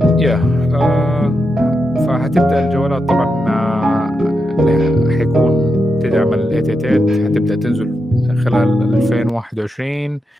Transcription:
<<
  \new Staff \with { instrumentName = "Felt piano" } { \time 3/4 \key gis \minor \tempo 4 = 78 << { dis''4 gis''4 e''8 dis''8 | eis''4 ais''4 gis''8 gis'8 | ais'4 dis''4 cis''4 | b'2 <b' gis''>8 <b' cis''>8 | } \\ { <gis' b'>4 <b' dis''>4. r8 | <gis' cis''>4 <cis'' eis''>4. r8 | <cis' g'>4 <g' ais'>4 <g' ais'>4 | <dis' gis'>2 dis'8 e'8 | } >> }
  \new Staff \with { instrumentName = "Felt piano" } { \clef bass \time 3/4 \key gis \minor e,8 b,8 dis8 gis8 b8 dis8 | eis,8 cis8 eis8 gis8 cis'8 eis8 | dis,8 ais,8 dis8 g8 ais8 dis8 | gis,8 dis8 b8 b,8 gis,8 b8 | }
>>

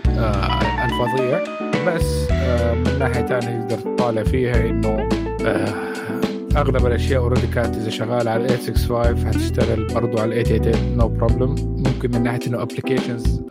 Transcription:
<<
  \new Staff \with { instrumentName = "Electric slide guitar" } { \time 4/4 \key e \minor \tempo 4 = 107 r8. b''16 ais''16 a''16 b''16 a''16 dis''16 d''16 dis''8 b'4 | e''16 d''16 b'16 a'16 b'16 ais'16 a'16 g'16 g'4 r4 | a'16 e'16 a'16 a'16 e'16 a'16 a'16 e'16 a'8 a'4.~ | a'4. r2 r8 |
r8 e'16 g'8 a'16 b'8 b'2 | r1 | }
  \new Staff \with { instrumentName = "Reed electric piano" } { \time 4/4 \key e \minor <a d' dis' fis'>4~ <a d' dis' fis'>16 r16 <a d' dis' fis'>4 r16 <a d' dis' fis'>4 r16 | <g b d' fis'>4~ <g b d' fis'>16 r16 <g b d' fis''>4 r16 <g b d' a'>4 r16 | <g b c' e'>4~ <g b c' e'>16 r16 <g b c' e'>4 r16 <g b c' e'>4 r16 | <g b d' fis'>4~ <g b d' fis'>16 r16 <g b d' fis'>4 r16 <g b d' fis'>4 r16 |
<g b d' fis'>4~ <g b d' fis'>16 r16 <g b d' fis'>4 r16 <g b d' fis'>4 r16 | <b c' e' g'>4~ <b c' e' g'>16 r16 <b c' e' g'>4 r16 <b c' e' g'>4 r16 | }
  \new Staff \with { instrumentName = "Clean electric guitar" } { \time 4/4 \key e \minor r4 <dis a d' fis'>8 r4. <dis a d' fis'>8 r8 | r1 | r1 | r1 |
r1 | r1 | }
  \new Staff \with { instrumentName = "Fingered electric bass" } { \clef bass \time 4/4 \key e \minor b,,2 r4. d,8 | e,2 r4. e,16 r16 | a,,2 r4. a,,8 | e,,2 r4. e,,16 r16 |
e,,2 r8 d,8 b,,8 a,,8 | a,,2 r4. a,,16 r16 | }
  \new DrumStaff \with { instrumentName = "Drums" } \drummode { \time 4/4 <bd cymr>8 cymr8 <cymr sn>8 cymr8 cymr8 cymr8 <cymr sn>8 <bd cymr>8 | <cymc bd>8 hh8 <hh sn>8 hh8 hh8 hh8 <hh sn>8 <hh bd>8 | <hh bd>8 hh8 <hh sn>8 hh8 hh8 hh8 <hh sn>8 <hh bd>8 | <hh bd>8 hh8 <hh sn>8 hh8 hh8 hh8 <hh sn>8 <hh bd>8 |
<hh bd>8 hh8 <hh sn>8 hh8 hh8 hh8 <hh sn>8 <hh bd>8 | <hh bd>8 hh8 <hh sn>8 hh8 hh8 hh8 <hh sn>8 <hh bd>8 | }
>>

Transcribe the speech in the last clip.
آه الفظيع بس آه من ناحية ثانية تقدر تطالع فيها إنه آه أغلب الأشياء already كانت إذا شغالة على 865 هتشتغل برضو على 888 no no problem ممكن من ناحية إنه applications